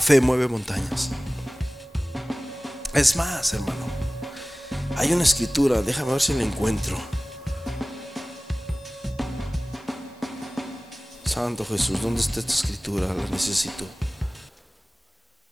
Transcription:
0.23 C#5, kick, open hi-hat
0.57 open hi-hat
0.77 B1, snare
0.91 B1, snare, open hi-hat
1.11 F#1, snare
1.26 B1, open hi-hat
1.46 snare
1.61 kick, open hi-hat
1.80 closed hi-hat
1.95 E2, kick, open hi-hat
2.15 B1, snare
2.30 snare, open hi-hat
2.64 snare, open hi-hat
2.98 kick, open hi-hat
3.18 kick
3.32 open hi-hat
3.52 B1, closed hi-hat
3.67 B1, snare, open hi-hat
3.87 F#1, snare
4.01 B1, kick, open hi-hat
4.22 snare
4.36 open hi-hat
4.71 F#1, snare, open hi-hat
4.91 snare
5.05 snare, open hi-hat
5.40 open hi-hat
5.74 kick, open hi-hat, shaker
5.94 triangle
6.09 open hi-hat, shaker
6.28 B1, snare, shaker
6.43 B1, snare, open hi-hat, shaker
6.63 F#1, snare
6.77 B1, open hi-hat, shaker
6.98 snare, shaker
7.13 kick, open hi-hat, shaker
7.32 closed hi-hat
7.47 E2, kick, open hi-hat, shaker
7.66 B1, snare, triangle, shaker
7.81 snare, open hi-hat, shaker
8.15 snare, open hi-hat, shaker
8.36 shaker
8.50 kick, open hi-hat, shaker
8.69 kick, triangle
8.85 open hi-hat, shaker
9.04 B1, closed hi-hat, shaker
9.19 B1, snare, open hi-hat, shaker
9.38 F#1, snare
9.54 B1, kick, open hi-hat, shaker
9.73 snare, shaker
9.88 snare, open hi-hat, shaker
10.22 snare, open hi-hat, shaker
10.42 snare, triangle, shaker
10.57 snare, open hi-hat, shaker
10.92 open hi-hat, shaker
11.11 triangle, shaker
11.26 kick, open hi-hat
11.60 open hi-hat
11.79 B1, snare
11.94 B1, snare, open hi-hat
12.14 F#1, snare
12.29 B1, open hi-hat
12.49 snare
12.63 kick, open hi-hat
12.83 closed hi-hat
12.98 E2, kick, open hi-hat
13.17 B1, snare
13.32 snare, open hi-hat
13.67 snare, open hi-hat
14.02 kick, open hi-hat
14.21 kick
14.35 open hi-hat

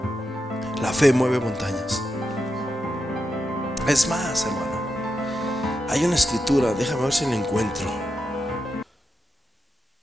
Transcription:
0.03 A2 C6
0.19 C5
0.27 A3 C4
0.34 A5
0.50 A3 C4 E5
0.65 C6
0.73 A3 C4
0.80 C5
0.96 G#2 D6
1.11 D5
1.19 B3 D4
1.27 B5
1.41 B3 D4 E5
1.57 D6
1.65 B3 D4
1.73 D5
1.91 A2 C6
2.05 C5
2.13 G3 C4
2.22 G5
2.36 G3 C4 E5
2.52 C6
2.59 G3 C4
2.68 C5
2.83 E2 C6
3.01 C5
3.09 G3 C4
3.16 G5
3.32 G3 C4 E5
3.49 C6
3.56 G3 C4
3.64 C5
3.79 C2 C6
3.95 C5
4.03 A3 C4
4.10 A5
4.25 A3 C4 E5
4.41 C6
4.49 A3 C4
4.57 C5
4.72 C2 C6
4.87 C5
4.96 A3 C4
5.04 A5
5.17 A3 C4 E5
5.33 C6
5.41 A3 C4
5.48 C5
5.63 D2 B5
5.80 B4
5.89 B3
5.96 B5
6.12 B3 F5
6.28 B5
6.35 B3
6.44 B4
6.60 D2 B5
6.77 B4
6.86 B3
6.94 B5
7.10 B3 F5
7.25 B5
7.32 B3
7.41 B4
7.56 D2 B5
7.71 B4
7.79 G#3 B3
7.87 G#5
8.00 G#3 B3 E5
8.18 B5
8.25 G#3 B3
8.33 B4
8.49 C2 C6
8.65 C5
8.73 A3 C4

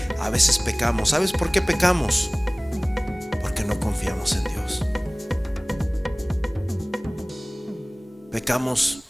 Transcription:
0.00 C#2, shaker
0.09 G#4 E5, cross-stick, low conga
0.24 G#1 F#4, shaker
0.35 G#5, kick, mid tom, djembe tone, high conga, shaker
0.49 E4, cross-stick, shaker
0.59 C#2, djembe slap, djembe tone, low conga
0.74 F#4, shaker
0.85 G#3, kick, shaker
0.98 C#2, cross-stick, djembe tone, shaker
1.09 G#4 G#5, high conga
1.23 F#4, djembe tone, shaker
1.34 C#2, kick, cross-stick, djembe bass, shaker
1.48 C#4, djembe slap, high conga, shaker
1.59 djembe slap, djembe tone
1.73 C#2 C#4, cross-stick, mid tom, high conga, low conga, shaker
1.83 B4, kick, djembe tone, djembe bass, shaker
1.97 C#2, shaker
2.08 G#4, kick, cross-stick, low conga
2.22 G#1 F#4, djembe tone, shaker
2.33 kick, shaker
2.47 E4, cross-stick, djembe tone, shaker
2.58 C#2 E5, low conga
2.72 F#4, mid tom, high conga, shaker
2.77 G#5
2.82 G#3 F#5, kick, djembe tone, shaker
2.97 C#2, cross-stick, shaker
3.07 G#4, mid tom, djembe tone, high conga, low conga
3.21 F#4, shaker
3.32 B1 D#5, kick, cross-stick, djembe bass, shaker
3.46 C#4, djembe slap, djembe tone, high conga, shaker
3.56 djembe slap
3.71 B1 C#4, cross-stick, mid tom, djembe tone, high conga, low conga, shaker
3.81 B4 F#5, kick, djembe bass, shaker
3.96 B1, shaker
4.07 G#4, cross-stick, djembe tone, low conga
4.21 F#1 F#4, shaker
4.31 G#5, kick, mid tom, djembe tone, high conga, shaker
4.45 D#4, cross-stick, shaker
4.56 B1 F#5, djembe slap, low conga
4.70 F#4, djembe tone, shaker
4.81 G#3 D#5, kick, shaker
4.95 B1, cross-stick, djembe tone, shaker
5.06 G#4 C#5, high conga
5.19 F#4, shaker
5.30 F#1, kick, cross-stick, djembe tone, djembe bass, shaker
5.44 C#4, djembe slap, high conga, shaker
5.56 djembe slap, djembe tone
5.69 F#1 C#4, cross-stick, mid tom, high conga, low conga, shaker
5.80 A#4, kick, djembe bass, shaker
5.94 F#1, djembe tone, shaker
6.05 G#4, kick, cross-stick, high conga, low conga
6.19 C#2 F#4, djembe tone, shaker
6.30 kick, shaker
6.44 E4, cross-stick, shaker
6.55 F#2, djembe tone, low conga
6.69 F#4, mid tom, shaker
6.80 G#3, djembe tone, shaker
6.94 cross-stick, high tom, shaker
7.04 G#4, mid tom, high conga, low conga
7.18 F#4, mid tom, djembe tone, shaker
7.29 C#3 C#4 D#4 E4 G#4 B4 E6, crash
7.68 mid tom

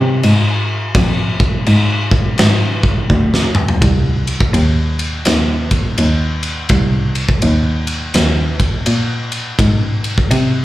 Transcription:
Already playing: C3
0.23 G#2, crash
0.95 F2, kick, crash
1.40 kick
1.66 G#2, crash
2.11 kick
2.38 G#2, snare, crash
2.83 kick
3.10 D2, kick
3.34 snare
3.55 mid tom
3.68 floor tom
3.82 C2, kick, ride
4.27 ride
4.40 kick
4.54 D#2, ride
4.99 ride
5.25 D#2, snare, ride
5.71 kick, ride
5.98 D#2, ride
6.43 ride
6.69 C2, kick, ride
7.15 ride
7.29 kick
7.42 D#2, ride
7.87 ride
8.14 D#2, snare, ride
8.60 kick, ride
8.86 A#2, ride
9.32 ride
9.59 G#2, kick, ride
10.04 ride
10.18 kick
10.31 C3, ride

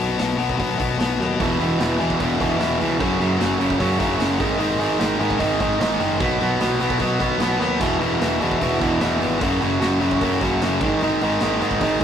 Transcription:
Already playing: B2
0.00 B1 F#3 B3
0.18 B1 B2 F#3 B3, snare, open hi-hat
0.37 B1 B2 F#3 B3, open hi-hat
0.50 kick
0.58 B2 F#3 B3, kick, open hi-hat
0.78 B1 B2 F#3 B3, kick, open hi-hat
0.98 B1 B2 F#3 B3, snare, open hi-hat
1.19 D#2 B2 F#3 B3, snare
1.40 E1 E2 B2 E3, kick, open hi-hat
1.59 E1 E2 B2 E3, open hi-hat
1.79 E1 E2 B2 E3, snare, open hi-hat
1.99 E2 B2 E3, open hi-hat
2.10 kick
2.19 E1 E2 B2 E3, kick, open hi-hat
2.39 E1 E2 B2 E3, kick, open hi-hat
2.58 E1 E2 B2 E3, snare, open hi-hat
2.80 C#2 E2 B2 E3, open hi-hat
2.98 F#1 F#2 C#3 F#3, kick, open hi-hat
3.19 F#1 F#2 C#3 F#3, open hi-hat
3.38 F#1 F#2 C#3 F#3, snare, open hi-hat
3.59 F#1 F#2 C#3 F#3, open hi-hat
3.70 kick
3.79 F#2 C#3 F#3, kick, open hi-hat
3.98 F#1 F#2 C#3 F#3, kick, open hi-hat
4.19 F#1 F#2 C#3 F#3, snare, open hi-hat
4.40 G#1 G#2 D#3 G#3, kick, open hi-hat
4.58 G#1 G#2 D#3 G#3, open hi-hat
4.79 G#1 G#2 D#3 G#3, open hi-hat
4.99 G#1 G#2 D#3 G#3, snare, open hi-hat
5.19 G#2 D#3 G#3, open hi-hat
5.30 kick
5.38 G#1 G#2 D#3 G#3, kick, open hi-hat
5.60 G#1 G#2 D#3 G#3, kick, open hi-hat
5.79 G#1 G#2 D#3 G#3, snare, open hi-hat
6.00 F#1 G#2 D#3 G#3, open hi-hat
6.20 B1 B2 F#3 B3, kick, open hi-hat
6.41 B1 B2 F#3 B3, open hi-hat
6.60 B1 B2 F#3 B3, snare, open hi-hat
6.80 B1 B2 F#3 B3, open hi-hat
6.90 kick
6.99 B2 F#3 B3, kick, open hi-hat
7.19 B1 B2 F#3 B3, kick, open hi-hat
7.39 B1 B2 F#3 B3, snare, open hi-hat
7.59 D#2 B2 F#3 B3, snare
7.79 E1 E2 B2 E3, kick, open hi-hat, splash
7.99 E1 E2 B2 E3, open hi-hat
8.20 E1 E2 B2 E3, snare, open hi-hat
8.41 E2 B2 E3, open hi-hat
8.51 kick
8.59 E1 E2 B2 E3, kick, open hi-hat
8.80 E1 E2 B2 E3, kick, open hi-hat
9.01 E1 E2 B2 E3, snare, open hi-hat
9.21 G#1 E2 B2 E3, open hi-hat
9.41 F#1 F#2 C#3 F#3, kick, open hi-hat
9.61 F#1 F#2 C#3 F#3, open hi-hat
9.80 F#1 F#2 C#3 F#3, snare, open hi-hat
10.00 F#1 F#2 C#3 F#3, open hi-hat
10.11 kick
10.21 F#2 C#3 F#3, kick, open hi-hat
10.41 F#1 F#2 C#3 F#3, kick, open hi-hat
10.62 F#1 F#2 C#3 F#3, snare, open hi-hat
10.81 G#1 G#2 D#3 G#3, kick, open hi-hat
11.01 G#1 G#2 D#3 G#3, open hi-hat
11.21 G#1 G#2 D#3 G#3, open hi-hat
11.40 G#1 G#2 D#3 G#3, snare, open hi-hat
11.61 G#2 D#3 G#3, open hi-hat
11.71 kick
11.81 G#1 G#2 D#3 G#3, kick, open hi-hat
12.00 G#2 D#3

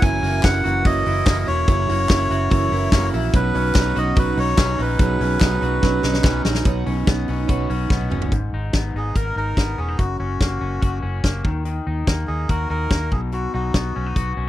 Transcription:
Already playing: E4 F#4
0.02 F#1 F#2 C#3 E3 A#3 C#4 E4 F#4 A#4 G#5, kick, hi-hat pedal, open hi-hat
0.22 F#1 E3 A#3 C#4 E4 F#4 A#4, hi-hat pedal, open hi-hat
0.43 F#1 A#3 C#4 E4 F#4 A#4 F#5, kick, snare, clap, hi-hat pedal, open hi-hat
0.63 F#1 E3 A#3 C#4 E4 F#4 A#4, hi-hat pedal, open hi-hat
0.85 F#1 F#2 C#3 E3 A#3 C#4 E4 F#4 A#4 D#5, kick, hi-hat pedal, open hi-hat
1.06 F#1 E3 A#3 C#4 E4 F#4 A#4, hi-hat pedal, open hi-hat
1.26 F#1 A#3 C#4 E4 F#4 A#4, kick, snare, clap, hi-hat pedal, open hi-hat
1.39 D#5
1.46 E1 E3 A#3 C#4 E4 F#4 A#4 C#5, hi-hat pedal, open hi-hat
1.67 F#1 F#2 C#3 E3 A#3 C#4 E4 F#4 A#4, kick, hi-hat pedal, open hi-hat
1.89 F#1 E3 A#3 C#4 E4 F#4 A#4, hi-hat pedal, open hi-hat
2.09 F#1 E3 A#3 C#4 E4 F#4 A#4, kick, snare, clap, hi-hat pedal, open hi-hat
2.30 F#1 E3 A#3 C#4 E4 F#4 A#4, hi-hat pedal, open hi-hat
2.50 F#1 F#2 C#3 E3 A#3 C#4 E4 F#4 A#4, kick, hi-hat pedal, open hi-hat
2.70 F#1 E3 A#3 C#4 E4 F#4 A#4, hi-hat pedal, open hi-hat
2.91 F#1 E3 A#3 C#4 E4 F#4 A#4, kick, snare, clap, hi-hat pedal, open hi-hat
3.13 A#1 E3 A#3 C#4 E4 F#4 A#4, hi-hat pedal, open hi-hat
3.33 B1 B2 F#3 C#4 D#4 F#4 B4, kick, hi-hat pedal, open hi-hat
3.53 B1 C#4 D#4 F#4 B4, hi-hat pedal, open hi-hat
3.75 B1 F#3 C#4 D#4 F#4 B4, kick, snare, clap, hi-hat pedal, open hi-hat
3.95 B1 C#4 D#4 F#4 B4 D#5, hi-hat pedal, open hi-hat
4.16 B1 B2 F#3 C#4 D#4 F#4 B4, kick, hi-hat pedal, open hi-hat
4.36 B1 C#4 D#4 F#4 B4 C#5, hi-hat pedal, open hi-hat
4.57 B1 F#3 C#4 D#4 F#4 B4, kick, snare, clap, hi-hat pedal, open hi-hat
4.78 A#1 C#4 D#4 F#4 B4, hi-hat pedal, open hi-hat
4.99 B1 B2 F#3 C#4 D#4 F#4 G#4, kick, hi-hat pedal, open hi-hat
5.20 B1 C#4 D#4 F#4 B4, hi-hat pedal, open hi-hat
5.40 B1 F#3 C#4 D#4 F#4 B4, kick, snare, clap, hi-hat pedal, open hi-hat
5.61 B1 C#4 D#4 F#4 B4, hi-hat pedal, open hi-hat
5.82 B1 B2 F#3 C#4 D#4 F#4 B4, kick, snare
6.03 B1 C#4 D#4 F#4 B4, snare
6.14 snare
6.24 B1 F#3 C#4 D#4 F#4 B4, kick, snare, clap
6.45 A#1 C#4 D#4 F#4 B4, snare
6.55 snare
6.65 B1 B2 F#3 C#4 D#4 F#4 B4, kick, closed hi-hat
6.86 B1 C#4 D#4 F#4 B4, open hi-hat
7.06 B1 F#3 B3 C#4 D#4 F#4 B4, kick, snare, closed hi-hat
7.27 B1 C#4 D#4 F#4 B4, open hi-hat
7.47 B1 B2 F#3 C#4 D#4 F#4 B4, kick, closed hi-hat
7.69 B1 C#4 D#4 F#4 B4, open hi-hat
7.89 B1 F#3 B3 C#4 D#4 F#4 B4, kick, snare
8.01 high tom
8.10 F#1 C#4 D#4 F#4 B4, mid tom
8.22 floor tom
8.32 G#1 G#2, kick, closed hi-hat
8.53 G#1 D#4
8.73 G#1 B3, kick, snare, closed hi-hat
8.94 G#1 D#4 G#4
9.16 G#1 A#4, kick, closed hi-hat
9.36 G#1 D#4 A#4
9.57 G#1 B3, kick, snare, closed hi-hat
9.78 E1 C#4 G#4
9.89 D#4
9.98 F#1 F#2 F#4, kick, closed hi-hat
10.19 F#1 C#4 F#4
10.40 F#1 A#3, kick, snare, closed hi-hat
10.61 F#1 C#4
10.81 F#1 F#4, kick, closed hi-hat
11.02 F#1 C#4
11.24 F#1 A#3, kick, snare, closed hi-hat
11.45 D#2 D#3, kick
11.65 D#3, closed hi-hat
11.87 D#2 D#4
12.07 D#2 A#3, kick, snare, closed hi-hat
12.27 D#2 D#4 G#4
12.49 D#2 F#4 A#4, kick, closed hi-hat
12.70 D#2 D#4 A#4
12.91 D#2 A#3, kick, snare, closed hi-hat
13.12 B1 B2 G#4, kick
13.32 B2 F#4, closed hi-hat
13.54 B1 D#4 F#4
13.74 B1 B3, kick, snare, closed hi-hat
13.96 B1 C#4
14.06 D#4
14.16 B1 F#4, kick, closed hi-hat
14.37 B1 C#4

